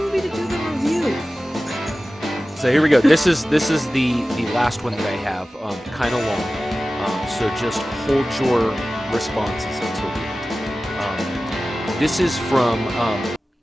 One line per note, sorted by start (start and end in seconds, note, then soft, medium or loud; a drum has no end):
0.00 0.12 C2 medium
0.00 0.31 E4 medium
0.00 0.29 E5 medium
0.16 0.30 E2 medium
0.16 snare medium
0.31 0.47 G1 medium
0.31 0.65 A3 medium
0.31 0.64 A4 medium
0.31 snare medium
0.50 0.64 F1 medium
0.50 0.64 F2 medium
0.50 0.64 C3 medium
0.50 0.65 F3 medium
0.50 0.65 A3 loud
0.50 0.65 C4 medium
0.50 kick loud
0.50 crash medium
0.66 0.81 F1 medium
0.66 1.00 A3 medium
0.66 0.99 A4 medium
0.66 crash medium
0.84 0.99 F1 loud
0.84 snare loud
0.84 crash medium
1.01 1.16 F1 medium
1.01 1.16 F2 medium
1.01 1.16 C3 medium
1.01 1.17 F3 medium
1.01 1.17 A3 medium
1.01 1.18 C4 medium
1.01 1.17 C4 loud
1.01 1.19 C5 medium
1.01 crash medium
1.17 1.33 F1 medium
1.17 1.36 D4 medium
1.17 1.36 D5 medium
1.17 crash medium
1.37 1.51 F1 medium
1.37 1.69 C4 medium
1.37 1.72 C5 loud
1.37 crash medium
1.54 1.68 A1 medium
1.54 snare loud
1.54 crash medium
1.70 1.85 G1 medium
1.70 1.85 G2 medium
1.70 1.85 D3 loud
1.70 1.85 G3 loud
1.70 1.85 B3 medium
1.70 1.86 D4 loud
1.70 1.88 E4 medium
1.70 1.88 E5 loud
1.70 crash medium
1.88 2.02 G1 medium
1.88 2.21 D4 medium
1.88 2.21 D5 loud
1.88 kick loud
1.88 crash medium
2.05 2.19 G1 medium
2.05 crash medium
2.21 2.36 G1 medium
2.21 2.36 G2 loud
2.21 2.36 D3 loud
2.21 2.37 G3 medium
2.21 2.37 B3 medium
2.21 2.55 D4 medium
2.21 2.37 D4 loud
2.21 2.58 D5 loud
2.21 snare loud
2.21 crash medium
2.39 2.53 G1 medium
2.39 crash medium
2.56 2.71 G1 medium
2.56 2.75 E4 medium
2.56 2.74 E5 medium
2.56 crash medium
2.74 2.88 G1 medium
2.74 3.08 D4 medium
2.74 3.09 D5 medium
2.74 crash medium
2.91 3.06 B1 medium
2.91 snare loud
2.91 crash medium
3.07 3.22 D2 medium
3.07 3.22 D3 loud
3.07 3.23 F3 medium
3.07 3.23 A3 loud
3.07 3.42 A3 medium
3.07 3.23 D4 loud
3.07 3.42 A4 medium
3.07 crash medium
3.26 3.40 D2 medium
3.26 kick loud
3.26 crash medium
3.43 3.57 D2 medium
3.43 3.76 A3 medium
3.43 3.79 A4 medium
3.43 crash medium
3.60 3.75 D2 medium
3.60 3.74 D3 medium
3.60 3.75 F3 medium
3.60 3.75 A3 loud
3.60 3.75 D4 loud
3.60 snare loud
3.60 crash medium
3.77 3.91 D2 medium
3.77 3.94 C4 medium
3.77 3.94 C5 medium
3.77 crash medium
3.94 4.09 D2 medium
3.94 4.11 D4 medium
3.94 4.09 D5 medium
3.94 crash medium
4.10 4.26 D2 medium
4.10 4.44 C4 medium
4.10 4.46 C5 loud
4.10 crash medium
4.29 4.44 F2 medium
4.29 snare loud
4.29 crash medium
4.45 4.61 G1 medium
4.45 4.60 G2 loud
4.45 4.60 D3 loud
4.45 4.61 G3 loud
4.45 4.61 B3 loud
4.45 5.64 B3 medium
4.45 4.61 D4 loud
4.45 5.64 B4 medium
4.45 crash medium
4.64 4.78 G1 medium
4.64 kick loud
4.64 crash medium
4.81 4.95 G1 medium
4.81 crash medium
4.98 5.13 G1 loud
4.98 5.12 G2 loud
4.98 5.13 D3 loud
4.98 5.13 G3 loud
4.98 5.13 B3 medium
4.98 5.13 D4 loud
4.98 snare loud
4.98 crash medium
5.16 5.30 C#2 medium
5.16 crash medium
5.69 5.85 B3 medium
5.69 5.85 B4 medium
5.69 snare medium
5.85 6.18 D4 medium
5.85 6.20 D5 loud
5.85 floor tom loud
6.02 6.17 D2 loud
6.02 6.72 D3 medium
6.02 6.73 A3 medium
6.02 6.74 D4 medium
6.02 6.75 F#4 loud
6.02 kick loud
6.02 crash loud
6.02 crash medium
6.20 6.34 C2 medium
6.20 6.36 E4 medium
6.20 6.36 E5 loud
6.37 6.51 D2 loud
6.37 6.54 F#4 medium
6.37 6.52 F#5 loud
6.37 snare loud
6.37 crash medium
6.53 6.68 D2 medium
6.53 7.03 F#4 medium
6.53 7.02 F#5 loud
6.53 kick medium
6.71 6.86 D2 medium
6.71 7.39 D3 medium
6.71 7.40 A3 medium
6.71 7.41 D4 medium
6.71 kick loud
6.71 crash medium
6.76 7.43 F#4 medium
6.88 7.03 D2 loud
7.04 7.20 F#2 loud
7.04 7.22 A4 medium
7.04 7.22 A5 loud
7.04 snare loud
7.04 crash medium
7.21 7.37 C2 loud
7.21 7.39 F#4 medium
7.21 7.39 F#5 loud
7.21 kick medium
7.39 7.55 D2 medium
7.39 8.08 D3 medium
7.39 8.10 A3 loud
7.39 8.11 D4 loud
7.39 8.12 F#4 medium
7.39 7.57 F#5 loud
7.39 kick loud
7.39 crash medium
7.44 7.58 F#4 medium
7.57 7.71 C2 loud
7.57 7.75 E4 medium
7.57 7.73 E5 medium
7.74 7.89 D2 loud
7.74 7.92 E4 medium
7.74 7.90 E5 loud
7.74 snare loud
7.74 crash medium
7.90 8.06 D2 loud
7.90 8.08 D4 medium
7.90 8.07 D5 medium
7.90 kick medium
8.08 8.23 D2 medium
8.08 8.75 D3 medium
8.08 8.77 A3 medium
8.08 8.78 D4 medium
8.08 8.42 D4 medium
8.08 8.40 D5 medium
8.08 kick loud
8.08 crash medium
8.13 8.79 F#4 medium
8.26 8.41 D2 medium
8.41 8.57 F#2 medium
8.41 8.76 C4 medium
8.41 8.74 C5 loud
8.41 snare loud
8.41 crash medium
8.60 8.75 C2 loud
8.60 kick loud
8.76 8.92 D2 loud
8.76 9.45 D3 loud
8.76 9.46 A3 loud
8.76 8.94 D4 medium
8.76 9.48 D4 loud
8.76 8.95 D5 loud
8.76 kick loud
8.76 crash medium
8.80 9.49 F#4 loud
8.92 9.09 C2 medium
8.92 9.11 E4 medium
8.92 9.09 E5 loud
9.09 9.26 D2 loud
9.09 9.27 F#5 loud
9.09 snare loud
9.09 crash medium
9.13 9.29 F#4 medium
9.28 9.44 D2 loud
9.28 9.79 F#4 medium
9.28 9.79 F#5 loud
9.28 kick medium
9.46 9.61 D2 medium
9.46 10.12 D3 medium
9.46 10.15 A3 medium
9.46 10.15 D4 medium
9.46 10.16 F#4 loud
9.46 kick loud
9.46 crash medium
9.63 9.78 D2 loud
9.80 9.95 F#2 loud
9.80 9.98 F#4 medium
9.80 9.98 F#5 loud
9.80 snare loud
9.80 crash medium
9.98 10.12 C2 medium
9.98 10.30 A4 medium
9.98 10.32 A5 medium
9.98 kick loud
10.13 10.30 D2 medium
10.13 10.82 D3 medium
10.13 10.84 A3 medium
10.13 10.83 D4 loud
10.13 10.84 F#4 loud
10.13 kick loud
10.13 crash medium
10.32 10.47 C2 medium
10.50 10.64 D2 medium
10.50 snare loud
10.50 crash medium
10.67 10.81 D2 loud
10.67 kick loud
10.83 10.98 D2 medium
10.83 11.51 D3 medium
10.83 11.52 A3 medium
10.83 11.53 D4 medium
10.83 11.53 F#4 medium
10.83 kick loud
10.83 crash medium
11.01 11.15 D2 loud
11.18 11.32 F#2 medium
11.18 11.51 C4 medium
11.18 11.54 C5 medium
11.18 snare loud
11.18 crash medium
11.35 11.49 C2 medium
11.35 kick medium
11.51 11.67 F1 medium
11.51 12.37 F2 medium
11.51 12.38 C3 medium
11.51 12.20 F3 medium
11.51 12.22 A3 loud
11.51 12.23 C4 loud
11.51 11.68 D4 medium
11.51 12.21 F4 loud
11.51 11.69 D5 loud
11.51 kick loud
11.51 crash medium
11.69 11.84 D2 medium
11.69 11.96 E4 medium
11.69 11.97 E5 medium
11.87 12.01 F1 loud
11.87 snare loud
11.87 crash medium
11.98 12.05 E5 medium
12.04 12.18 F1 loud
12.04 12.53 F4 medium
12.04 12.56 F5 loud
12.04 kick medium
12.21 12.36 F1 medium
12.21 12.87 F3 medium
12.21 12.90 A3 medium
12.21 12.91 C4 loud
12.21 12.91 F4 medium
12.21 kick loud
12.21 crash medium
12.38 12.53 F1 medium
12.38 12.54 F2 medium
12.38 12.55 C3 medium
12.38 12.55 F3 medium
12.55 12.69 A1 medium
12.55 12.88 F2 medium
12.55 12.89 C3 medium
12.55 12.90 F3 medium
12.55 12.63 F4 medium
12.55 12.62 F5 loud
12.55 snare loud
12.55 crash medium
12.73 12.87 D2 loud
12.73 12.90 G4 medium
12.73 12.93 G5 loud
12.73 kick loud
12.89 13.04 F1 medium
12.89 13.36 F2 medium
12.89 13.36 C3 loud
12.89 13.36 F3 loud
12.89 13.36 A3 medium
12.89 13.36 C4 medium
12.89 13.36 F4 loud
12.89 kick loud
12.89 crash medium
12.93 13.08 A4 medium
12.93 13.09 A5 loud
13.07 13.21 D2 medium
13.07 13.36 G4 medium
13.07 13.36 G5 loud
13.23 13.36 F1 loud
13.23 snare loud
13.23 crash medium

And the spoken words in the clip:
movie to do the review. So here we go. This is this is the the last one that I have. Um, kind of long. Um, so just hold your responses until the end. Um, this is from um,